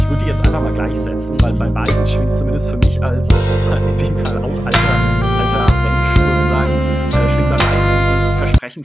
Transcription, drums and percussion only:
0.44 kick medium
0.44 closed hi-hat medium
1.39 kick medium
1.39 closed hi-hat medium
1.86 cross-stick medium
1.86 closed hi-hat medium
2.83 kick medium
2.83 closed hi-hat medium
3.30 kick medium
3.30 crash medium
4.25 closed hi-hat medium
4.72 clap loud
4.72 closed hi-hat medium
5.68 kick medium
5.68 closed hi-hat medium
6.16 kick loud
6.16 closed hi-hat medium
7.11 closed hi-hat medium
7.58 clap loud
7.58 closed hi-hat medium
8.54 kick medium
8.54 closed hi-hat medium

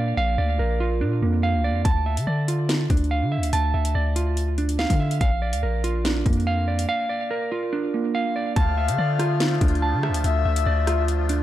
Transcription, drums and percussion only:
1.85 kick loud
1.85 closed hi-hat medium
2.17 closed hi-hat medium
2.48 closed hi-hat medium
2.69 snare loud
2.69 closed hi-hat medium
2.90 kick loud
2.90 closed hi-hat medium
2.97 closed hi-hat medium
3.04 closed hi-hat soft
3.43 closed hi-hat medium
3.53 closed hi-hat medium
3.85 closed hi-hat medium
4.16 closed hi-hat medium
4.37 closed hi-hat medium
4.58 closed hi-hat soft
4.69 closed hi-hat medium
4.79 snare loud
4.90 kick medium
4.90 closed hi-hat medium
5.11 closed hi-hat medium
5.21 kick loud
5.21 closed hi-hat medium
5.53 closed hi-hat medium
5.84 closed hi-hat medium
6.05 snare loud
6.05 closed hi-hat medium
6.26 kick loud
6.26 closed hi-hat medium
6.33 closed hi-hat medium
6.40 closed hi-hat soft
6.79 closed hi-hat medium
8.56 kick loud
8.56 closed hi-hat medium
8.88 closed hi-hat loud
9.19 cross-stick medium
9.19 closed hi-hat medium
9.40 snare loud
9.40 closed hi-hat medium
9.61 kick loud
9.61 closed hi-hat medium
9.68 closed hi-hat medium
9.75 closed hi-hat soft
10.03 cross-stick loud
10.14 closed hi-hat medium
10.24 closed hi-hat medium
10.56 closed hi-hat loud
10.87 cross-stick medium
10.87 closed hi-hat medium
11.08 closed hi-hat medium
11.29 closed hi-hat medium

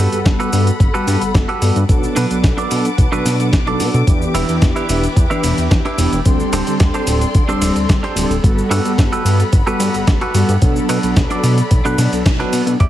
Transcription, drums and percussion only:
0.13 closed hi-hat medium
0.13 shaker soft
0.26 kick loud
0.26 snare loud
0.26 closed hi-hat medium
0.26 shaker soft
0.40 closed hi-hat soft
0.40 shaker soft
0.53 open hi-hat loud
0.53 shaker medium
0.67 closed hi-hat medium
0.67 shaker soft
0.80 kick loud
0.80 closed hi-hat medium
0.80 shaker soft
0.95 shaker soft
1.08 open hi-hat loud
1.08 shaker medium
1.22 closed hi-hat medium
1.22 shaker soft
1.35 kick loud
1.35 snare loud
1.35 closed hi-hat medium
1.35 shaker soft
1.49 closed hi-hat soft
1.62 open hi-hat loud
1.62 shaker medium
1.76 closed hi-hat medium
1.76 shaker soft
1.89 kick loud
1.89 closed hi-hat medium
1.89 shaker soft
2.03 shaker soft
2.16 open hi-hat loud
2.16 shaker medium
2.31 closed hi-hat medium
2.31 shaker soft
2.44 kick loud
2.44 snare loud
2.44 closed hi-hat medium
2.44 shaker soft
2.58 closed hi-hat soft
2.58 shaker soft
2.71 open hi-hat loud
2.71 shaker medium
2.85 closed hi-hat medium
2.85 shaker soft
2.98 kick loud
2.98 closed hi-hat medium
2.98 shaker soft
3.13 shaker soft
3.26 snare soft
3.26 open hi-hat loud
3.26 shaker medium
3.40 closed hi-hat soft
3.40 shaker soft
3.53 kick loud
3.53 snare loud
3.53 closed hi-hat medium
3.53 shaker soft
3.67 closed hi-hat soft
3.80 open hi-hat loud
3.80 shaker medium
3.94 closed hi-hat soft
3.94 shaker soft
4.07 kick loud
4.07 closed hi-hat medium
4.07 shaker soft
4.22 shaker soft
4.35 open hi-hat loud
4.35 ride medium
4.35 shaker medium
4.49 closed hi-hat soft
4.49 shaker soft
4.62 kick loud
4.62 snare loud
4.62 closed hi-hat medium
4.62 shaker soft
4.76 closed hi-hat soft
4.76 shaker soft
4.89 open hi-hat medium
4.89 ride medium
4.89 shaker medium
5.04 closed hi-hat medium
5.04 shaker soft
5.16 kick loud
5.16 closed hi-hat medium
5.16 shaker soft
5.31 shaker soft
5.44 open hi-hat loud
5.44 ride medium
5.44 shaker medium
5.58 closed hi-hat medium
5.58 shaker soft
5.71 kick loud
5.71 snare loud
5.71 closed hi-hat medium
5.71 shaker soft
5.85 closed hi-hat soft
5.98 open hi-hat medium
5.98 ride medium
5.98 shaker medium
6.13 closed hi-hat soft
6.13 shaker soft
6.25 kick loud
6.25 closed hi-hat medium
6.25 shaker soft
6.40 shaker soft
6.53 open hi-hat loud
6.53 ride medium
6.53 shaker medium
6.67 closed hi-hat medium
6.67 shaker soft
6.80 kick loud
6.80 snare loud
6.80 closed hi-hat medium
6.80 shaker soft
6.94 closed hi-hat soft
6.94 shaker soft
7.07 open hi-hat medium
7.07 ride medium
7.07 shaker medium
7.21 closed hi-hat medium
7.21 shaker soft
7.35 kick loud
7.35 closed hi-hat medium
7.35 shaker soft
7.49 shaker soft
7.62 snare soft
7.62 open hi-hat loud
7.62 ride medium
7.62 shaker medium
7.76 closed hi-hat medium
7.76 shaker soft
7.89 kick loud
7.89 snare loud
7.89 closed hi-hat medium
7.89 shaker soft
8.04 closed hi-hat soft
8.17 open hi-hat medium
8.17 ride medium
8.17 shaker medium
8.31 closed hi-hat medium
8.31 shaker soft
8.44 kick loud
8.44 closed hi-hat medium
8.44 shaker soft
8.58 shaker soft
8.71 open hi-hat loud
8.71 ride medium
8.71 shaker medium
8.85 closed hi-hat medium
8.85 shaker soft
8.98 kick loud
8.98 snare loud
8.98 closed hi-hat medium
8.98 shaker soft
9.13 closed hi-hat soft
9.13 shaker soft
9.26 open hi-hat medium
9.26 ride medium
9.26 shaker medium
9.40 closed hi-hat medium
9.40 shaker soft
9.53 kick loud
9.53 closed hi-hat medium
9.53 shaker soft
9.67 shaker soft
9.80 open hi-hat loud
9.80 ride medium
9.80 shaker medium
9.94 closed hi-hat medium
9.94 shaker soft
10.07 kick loud
10.07 snare loud
10.07 closed hi-hat medium
10.07 shaker soft
10.21 closed hi-hat soft
10.35 open hi-hat medium
10.35 ride medium
10.35 shaker medium
10.49 closed hi-hat medium
10.49 shaker soft
10.62 kick loud
10.62 closed hi-hat medium
10.62 shaker soft
10.76 shaker soft
10.89 open hi-hat loud
10.89 ride medium
10.89 shaker medium
11.03 closed hi-hat medium
11.03 shaker soft
11.16 kick loud
11.16 snare loud
11.16 closed hi-hat medium
11.16 shaker soft
11.30 closed hi-hat soft
11.30 shaker soft
11.44 open hi-hat medium
11.44 ride medium
11.44 shaker medium
11.58 closed hi-hat medium
11.58 shaker soft
11.71 kick loud
11.71 closed hi-hat medium
11.71 shaker soft
11.85 shaker soft
11.98 snare soft
11.98 open hi-hat loud
11.98 ride medium
11.98 shaker medium
12.13 closed hi-hat medium
12.13 shaker soft
12.26 kick loud
12.26 snare loud
12.26 closed hi-hat medium
12.26 shaker soft
12.40 closed hi-hat soft
12.53 open hi-hat medium
12.53 ride medium
12.53 shaker medium
12.67 closed hi-hat medium
12.67 shaker soft
12.80 kick loud
12.80 closed hi-hat medium

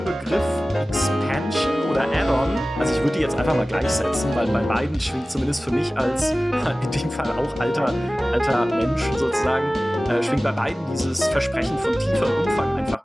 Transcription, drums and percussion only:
0.06 kick soft
0.06 ride medium
0.26 snare medium
0.26 ride medium
0.38 hi-hat pedal medium
0.58 ride soft
0.70 kick soft
0.70 ride medium
0.89 kick soft
1.01 kick soft
1.01 hi-hat pedal medium
1.01 ride medium
1.21 ride medium
1.33 kick soft
1.33 ride medium
1.64 kick soft
1.64 hi-hat pedal medium
1.64 ride medium
1.83 ride soft
1.95 kick soft
1.95 ride medium
2.14 kick medium
2.14 crash medium
2.26 hi-hat pedal medium
2.45 kick medium
2.45 ride soft
2.57 kick soft
2.57 ride medium
2.88 kick soft
2.88 hi-hat pedal medium
2.88 ride medium
3.08 ride medium
3.19 kick soft
3.38 kick medium
3.38 ride medium
3.50 kick soft
3.50 hi-hat pedal medium
3.50 ride medium
3.69 ride medium
3.81 kick soft
3.81 ride medium
4.13 kick soft
4.13 hi-hat pedal medium
4.13 ride medium
4.32 ride medium
4.44 snare soft
4.63 floor tom medium
4.75 snare medium
4.75 hi-hat pedal medium
4.94 kick medium
4.94 crash medium
5.06 kick soft
5.37 kick soft
5.37 snare medium
5.37 hi-hat pedal soft
5.37 ride medium
5.57 ride soft
5.68 kick soft
5.68 ride medium
5.99 kick soft
5.99 snare medium
5.99 hi-hat pedal medium
5.99 ride medium
6.19 kick medium
6.19 ride soft
6.31 kick soft
6.31 ride medium
6.62 kick soft
6.62 snare medium
6.62 hi-hat pedal medium
6.62 ride medium
6.82 ride soft
6.93 kick soft
6.93 ride medium
7.24 kick soft
7.24 snare medium
7.24 hi-hat pedal medium
7.24 ride medium
7.44 ride soft
7.56 kick soft
7.56 ride medium
7.87 kick soft
7.87 snare medium
7.87 hi-hat pedal medium
7.87 ride medium
8.18 kick soft
8.18 ride medium
8.50 kick soft
8.50 snare medium
8.50 hi-hat pedal medium
8.50 ride medium
8.69 ride soft
8.81 kick soft
8.81 ride medium
9.12 kick soft
9.12 snare medium
9.12 hi-hat pedal medium
9.12 ride medium
9.32 ride soft
9.43 kick soft
9.43 ride medium
9.74 kick soft
9.74 snare medium
9.74 hi-hat pedal medium
9.74 ride medium
9.94 ride soft
10.05 kick soft
10.05 ride medium
10.37 kick soft
10.37 snare medium
10.37 hi-hat pedal medium
10.37 ride medium
10.57 ride soft
10.68 kick soft
10.68 ride medium
10.99 kick soft
10.99 snare medium
10.99 hi-hat pedal medium
10.99 ride medium
11.31 kick soft
11.31 ride medium
11.62 kick soft
11.62 snare medium
11.62 hi-hat pedal medium
11.62 ride medium
11.81 ride soft
11.93 kick soft
11.93 ride medium
12.13 snare medium
12.25 kick soft
12.25 snare medium
12.25 hi-hat pedal medium
12.25 ride medium
12.44 ride soft
12.56 kick soft
12.56 ride medium
12.88 kick soft
12.88 snare medium
12.88 hi-hat pedal medium
12.88 ride medium

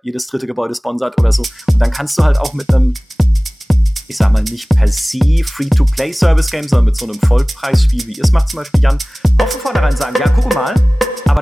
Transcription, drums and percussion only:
1.18 kick loud
1.18 shaker soft
1.34 shaker soft
1.44 shaker medium
1.59 shaker soft
1.68 kick loud
1.68 shaker soft
1.84 shaker soft
1.94 shaker medium
2.09 shaker soft
2.19 kick loud
2.19 shaker soft
2.35 shaker soft
2.45 shaker medium
2.60 shaker soft
2.69 kick loud
2.69 shaker soft
2.95 shaker medium
3.10 shaker soft
3.20 kick loud
3.20 shaker medium
3.35 shaker soft
3.46 shaker medium
3.61 shaker soft
3.70 kick loud
3.70 shaker medium
3.86 shaker soft
3.96 shaker medium
4.11 shaker soft
4.20 kick loud
4.20 shaker medium
4.36 shaker soft
4.47 shaker medium
4.61 shaker soft
4.71 kick loud
4.71 shaker soft
4.87 shaker soft
4.97 shaker medium
5.12 shaker soft
5.21 kick loud
5.21 shaker medium
5.37 shaker soft
5.47 shaker medium
5.62 shaker soft
5.72 kick loud
5.72 shaker medium
5.87 shaker soft
5.97 shaker medium
6.12 shaker soft
6.22 kick loud
6.22 shaker medium
6.38 shaker soft
6.48 shaker medium
6.63 shaker soft
6.73 kick loud
6.73 shaker medium
6.98 shaker medium
7.13 shaker soft
7.23 kick loud
7.23 shaker soft
7.38 shaker soft
7.49 shaker medium
7.64 shaker soft
7.73 kick loud
7.73 shaker medium
7.89 shaker soft
7.99 shaker medium
8.14 shaker soft
8.24 kick loud
8.24 shaker medium
8.39 shaker soft
8.50 shaker medium
8.65 shaker soft
8.74 kick loud
8.74 shaker soft
8.90 shaker soft
9.00 shaker medium
9.15 shaker soft
9.25 kick loud
9.25 shaker medium
9.40 cross-stick medium
9.40 shaker soft
9.51 shaker medium
9.66 shaker soft
9.75 kick loud
9.75 cross-stick medium
9.75 shaker soft
9.91 shaker soft
10.01 shaker medium
10.15 cross-stick medium
10.15 shaker soft
10.26 kick loud
10.26 shaker medium
10.41 shaker soft
10.51 cross-stick medium
10.51 shaker medium
10.66 shaker soft
10.76 kick loud
10.76 shaker medium
11.01 cross-stick medium
11.01 shaker medium
11.17 shaker soft
11.26 kick loud
11.26 shaker soft

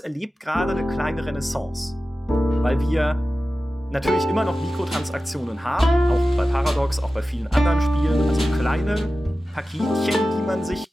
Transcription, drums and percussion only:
4.04 brush sweep soft
4.91 snare soft
4.91 hi-hat pedal soft
5.79 brush sweep soft
5.79 snare soft
6.66 snare soft
6.66 hi-hat pedal soft
7.52 brush sweep soft
7.52 snare soft
8.38 snare soft
8.38 hi-hat pedal soft
8.96 snare soft
9.26 brush sweep soft
10.10 snare soft
10.10 hi-hat pedal soft

